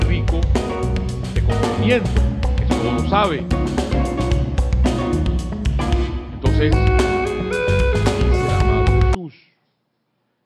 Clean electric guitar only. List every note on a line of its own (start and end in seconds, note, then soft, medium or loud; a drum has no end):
0.02 0.14 G#3 medium
0.16 muted clean electric guitar stroke soft
0.29 0.41 B3 medium
0.56 0.68 G#3 medium
0.83 muted clean electric guitar stroke soft
0.97 1.07 F#3 medium
1.23 1.34 F#3 medium
1.36 muted clean electric guitar stroke soft
1.51 1.61 G#3 medium
1.64 1.75 G#3 medium
1.91 muted clean electric guitar stroke soft
2.05 2.15 F#3 medium
2.17 2.29 C#4 medium
2.32 muted clean electric guitar stroke soft
2.44 2.56 B3 medium
2.71 2.83 G#3 medium
2.98 muted clean electric guitar stroke soft
3.12 3.22 F3 medium
3.39 3.49 F3 medium
3.51 muted clean electric guitar stroke soft
3.65 3.76 G#3 medium
3.77 3.90 G#3 medium
4.04 muted clean electric guitar stroke soft
4.19 4.29 F3 medium
4.31 4.43 C#4 medium
4.46 muted clean electric guitar stroke soft
4.58 4.70 B3 medium
4.85 4.97 G#3 medium
5.11 muted clean electric guitar stroke soft
5.26 5.37 F3 medium
5.52 5.63 G#3 medium
5.65 muted clean electric guitar stroke soft
5.79 5.90 B3 medium
6.45 6.58 G#3 medium
6.60 muted clean electric guitar stroke soft
6.73 6.85 B3 medium
6.99 7.11 G#3 medium
7.26 muted clean electric guitar stroke soft
7.40 7.51 F#3 medium
7.67 7.78 F#3 medium
7.81 muted clean electric guitar stroke soft
7.95 8.05 G#3 medium
8.08 8.19 G#3 medium
8.34 muted clean electric guitar stroke soft
8.48 8.59 F#3 medium
8.61 8.73 G#3 loud
8.75 muted clean electric guitar stroke soft
8.87 8.99 B3 medium